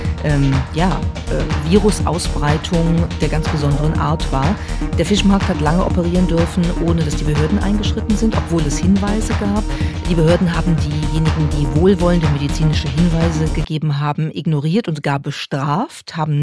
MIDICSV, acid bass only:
0, 0, Header, 1, 2, 480
1, 0, Start_track
1, 0, Tempo, 487805
1, 49, Time_signature, 4, 2, 24, 8
1, 13426, End_track
2, 0, Start_track
2, 0, Title_t, "Acid bass"
2, 0, Program_c, 0, 38
2, 49, Note_on_c, 0, 39, 81
2, 119, Note_off_c, 0, 39, 0
2, 175, Note_on_c, 0, 41, 104
2, 213, Note_off_c, 0, 41, 0
2, 290, Note_on_c, 0, 37, 100
2, 394, Note_off_c, 0, 37, 0
2, 528, Note_on_c, 0, 39, 83
2, 633, Note_off_c, 0, 39, 0
2, 769, Note_on_c, 0, 39, 95
2, 839, Note_off_c, 0, 39, 0
2, 896, Note_on_c, 0, 51, 79
2, 958, Note_off_c, 0, 51, 0
2, 1010, Note_on_c, 0, 49, 86
2, 1051, Note_off_c, 0, 49, 0
2, 1136, Note_on_c, 0, 41, 100
2, 1173, Note_off_c, 0, 41, 0
2, 1249, Note_on_c, 0, 46, 83
2, 1291, Note_off_c, 0, 46, 0
2, 1377, Note_on_c, 0, 39, 99
2, 1414, Note_off_c, 0, 39, 0
2, 1489, Note_on_c, 0, 39, 86
2, 1594, Note_off_c, 0, 39, 0
2, 1617, Note_on_c, 0, 39, 110
2, 1731, Note_on_c, 0, 51, 75
2, 1746, Note_off_c, 0, 39, 0
2, 1835, Note_off_c, 0, 51, 0
2, 1857, Note_on_c, 0, 39, 101
2, 1950, Note_off_c, 0, 39, 0
2, 1970, Note_on_c, 0, 39, 83
2, 2039, Note_off_c, 0, 39, 0
2, 2096, Note_on_c, 0, 41, 100
2, 2134, Note_off_c, 0, 41, 0
2, 2210, Note_on_c, 0, 37, 102
2, 2314, Note_off_c, 0, 37, 0
2, 2450, Note_on_c, 0, 39, 90
2, 2554, Note_off_c, 0, 39, 0
2, 2689, Note_on_c, 0, 39, 106
2, 2759, Note_off_c, 0, 39, 0
2, 2816, Note_on_c, 0, 51, 77
2, 2878, Note_off_c, 0, 51, 0
2, 2929, Note_on_c, 0, 49, 85
2, 2971, Note_off_c, 0, 49, 0
2, 3056, Note_on_c, 0, 41, 106
2, 3093, Note_off_c, 0, 41, 0
2, 3169, Note_on_c, 0, 46, 82
2, 3211, Note_off_c, 0, 46, 0
2, 3296, Note_on_c, 0, 39, 101
2, 3333, Note_off_c, 0, 39, 0
2, 3410, Note_on_c, 0, 39, 88
2, 3514, Note_off_c, 0, 39, 0
2, 3536, Note_on_c, 0, 39, 105
2, 3649, Note_on_c, 0, 51, 81
2, 3664, Note_off_c, 0, 39, 0
2, 3754, Note_off_c, 0, 51, 0
2, 3775, Note_on_c, 0, 39, 106
2, 3869, Note_off_c, 0, 39, 0
2, 3889, Note_on_c, 0, 39, 83
2, 3959, Note_off_c, 0, 39, 0
2, 4015, Note_on_c, 0, 41, 110
2, 4053, Note_off_c, 0, 41, 0
2, 4129, Note_on_c, 0, 37, 104
2, 4234, Note_off_c, 0, 37, 0
2, 4369, Note_on_c, 0, 39, 83
2, 4473, Note_off_c, 0, 39, 0
2, 4608, Note_on_c, 0, 39, 100
2, 4678, Note_off_c, 0, 39, 0
2, 4735, Note_on_c, 0, 51, 78
2, 4798, Note_off_c, 0, 51, 0
2, 4848, Note_on_c, 0, 49, 89
2, 4891, Note_off_c, 0, 49, 0
2, 4975, Note_on_c, 0, 41, 105
2, 5013, Note_off_c, 0, 41, 0
2, 5088, Note_on_c, 0, 46, 78
2, 5130, Note_off_c, 0, 46, 0
2, 5215, Note_on_c, 0, 39, 101
2, 5253, Note_off_c, 0, 39, 0
2, 5329, Note_on_c, 0, 39, 92
2, 5433, Note_off_c, 0, 39, 0
2, 5455, Note_on_c, 0, 39, 101
2, 5569, Note_on_c, 0, 51, 80
2, 5584, Note_off_c, 0, 39, 0
2, 5674, Note_off_c, 0, 51, 0
2, 5695, Note_on_c, 0, 39, 105
2, 5789, Note_off_c, 0, 39, 0
2, 5808, Note_on_c, 0, 39, 78
2, 5878, Note_off_c, 0, 39, 0
2, 5935, Note_on_c, 0, 41, 106
2, 5973, Note_off_c, 0, 41, 0
2, 6048, Note_on_c, 0, 37, 106
2, 6153, Note_off_c, 0, 37, 0
2, 6289, Note_on_c, 0, 39, 86
2, 6393, Note_off_c, 0, 39, 0
2, 6528, Note_on_c, 0, 39, 105
2, 6598, Note_off_c, 0, 39, 0
2, 6655, Note_on_c, 0, 51, 80
2, 6718, Note_off_c, 0, 51, 0
2, 6768, Note_on_c, 0, 49, 92
2, 6810, Note_off_c, 0, 49, 0
2, 6895, Note_on_c, 0, 41, 104
2, 6933, Note_off_c, 0, 41, 0
2, 7008, Note_on_c, 0, 46, 81
2, 7050, Note_off_c, 0, 46, 0
2, 7135, Note_on_c, 0, 39, 99
2, 7173, Note_off_c, 0, 39, 0
2, 7248, Note_on_c, 0, 39, 90
2, 7353, Note_off_c, 0, 39, 0
2, 7375, Note_on_c, 0, 39, 106
2, 7489, Note_on_c, 0, 51, 75
2, 7503, Note_off_c, 0, 39, 0
2, 7593, Note_off_c, 0, 51, 0
2, 7614, Note_on_c, 0, 39, 105
2, 7708, Note_off_c, 0, 39, 0
2, 7728, Note_on_c, 0, 39, 87
2, 7798, Note_off_c, 0, 39, 0
2, 7855, Note_on_c, 0, 41, 106
2, 7893, Note_off_c, 0, 41, 0
2, 7969, Note_on_c, 0, 37, 103
2, 8074, Note_off_c, 0, 37, 0
2, 8208, Note_on_c, 0, 39, 84
2, 8313, Note_off_c, 0, 39, 0
2, 8449, Note_on_c, 0, 39, 104
2, 8519, Note_off_c, 0, 39, 0
2, 8575, Note_on_c, 0, 51, 75
2, 8638, Note_off_c, 0, 51, 0
2, 8689, Note_on_c, 0, 49, 86
2, 8731, Note_off_c, 0, 49, 0
2, 8816, Note_on_c, 0, 41, 103
2, 8853, Note_off_c, 0, 41, 0
2, 8930, Note_on_c, 0, 54, 108
2, 8999, Note_off_c, 0, 54, 0
2, 9056, Note_on_c, 0, 39, 102
2, 9118, Note_off_c, 0, 39, 0
2, 9169, Note_on_c, 0, 39, 113
2, 9211, Note_off_c, 0, 39, 0
2, 9296, Note_on_c, 0, 46, 103
2, 9333, Note_off_c, 0, 46, 0
2, 9409, Note_on_c, 0, 41, 77
2, 9451, Note_off_c, 0, 41, 0
2, 9536, Note_on_c, 0, 49, 80
2, 9598, Note_off_c, 0, 49, 0
2, 9649, Note_on_c, 0, 39, 81
2, 9719, Note_off_c, 0, 39, 0
2, 9776, Note_on_c, 0, 41, 104
2, 9813, Note_off_c, 0, 41, 0
2, 9890, Note_on_c, 0, 37, 101
2, 9994, Note_off_c, 0, 37, 0
2, 10129, Note_on_c, 0, 39, 82
2, 10234, Note_off_c, 0, 39, 0
2, 10370, Note_on_c, 0, 39, 104
2, 10439, Note_off_c, 0, 39, 0
2, 10496, Note_on_c, 0, 51, 76
2, 10558, Note_off_c, 0, 51, 0
2, 10610, Note_on_c, 0, 49, 85
2, 10651, Note_off_c, 0, 49, 0
2, 10737, Note_on_c, 0, 41, 108
2, 10774, Note_off_c, 0, 41, 0
2, 10851, Note_on_c, 0, 46, 78
2, 10892, Note_off_c, 0, 46, 0
2, 10977, Note_on_c, 0, 39, 106
2, 11014, Note_off_c, 0, 39, 0
2, 11090, Note_on_c, 0, 39, 88
2, 11194, Note_off_c, 0, 39, 0
2, 11217, Note_on_c, 0, 39, 104
2, 11331, Note_on_c, 0, 51, 74
2, 11346, Note_off_c, 0, 39, 0
2, 11434, Note_off_c, 0, 51, 0
2, 11457, Note_on_c, 0, 39, 100
2, 11550, Note_off_c, 0, 39, 0
2, 11570, Note_on_c, 0, 39, 82
2, 11639, Note_off_c, 0, 39, 0
2, 11697, Note_on_c, 0, 41, 109
2, 11734, Note_off_c, 0, 41, 0
2, 11810, Note_on_c, 0, 37, 102
2, 11914, Note_off_c, 0, 37, 0
2, 12050, Note_on_c, 0, 39, 85
2, 12154, Note_off_c, 0, 39, 0
2, 12290, Note_on_c, 0, 39, 102
2, 12359, Note_off_c, 0, 39, 0
2, 12416, Note_on_c, 0, 51, 77
2, 12478, Note_off_c, 0, 51, 0
2, 12530, Note_on_c, 0, 49, 86
2, 12571, Note_off_c, 0, 49, 0
2, 12656, Note_on_c, 0, 41, 99
2, 12693, Note_off_c, 0, 41, 0
2, 12769, Note_on_c, 0, 46, 80
2, 12811, Note_off_c, 0, 46, 0
2, 12896, Note_on_c, 0, 39, 98
2, 12933, Note_off_c, 0, 39, 0
2, 13009, Note_on_c, 0, 39, 89
2, 13114, Note_off_c, 0, 39, 0
2, 13136, Note_on_c, 0, 39, 109
2, 13249, Note_on_c, 0, 51, 78
2, 13264, Note_off_c, 0, 39, 0
2, 13354, Note_off_c, 0, 51, 0
2, 13376, Note_on_c, 0, 39, 109
2, 13426, Note_off_c, 0, 39, 0
2, 13426, End_track
0, 0, End_of_file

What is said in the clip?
ähm, ja, äh, Virusausbreitung der ganz besonderen Art war. Der Fischmarkt hat lange operieren dürfen, ohne dass die Behörden eingeschritten sind, obwohl es Hinweise gab. Die Behörden haben diejenigen, die wohlwollende medizinische Hinweise gegeben haben, ignoriert und gar bestraft, haben